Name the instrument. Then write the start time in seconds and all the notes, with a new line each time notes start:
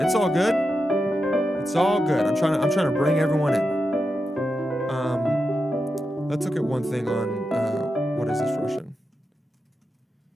grand piano
0.04 F#3 F#5
0.26 D4
0.48 C4 E5
0.69 D4
0.90 G3 D5
1.11 D4
1.23 C5
1.33 B3 D5
1.55 D4
1.76 F#3 F#5
1.98 D#4
2.19 C4 D#5
2.42 D#4
2.63 F#3 D5
2.84 D4
2.95 C5
3.06 C4 D5
3.27 D4
3.48 G3 E5
3.71 D4
3.93 B3 D5
4.15 D4
4.36 C3 C5
4.58 E4
4.70 B4
4.80 C4 C5
5.03 E4
5.15 E5
5.25 D3 E5
5.49 G4
5.72 B3 D5
5.95 G4
6.17 D3
6.40 F#4
6.62 A3
6.84 F#4
7.07 G3 B4
7.30 G4
7.51 B3 E5
7.73 G4
7.95 D3 D5
8.17 F#4
8.29 F#5
8.40 C4 E5
8.62 F#4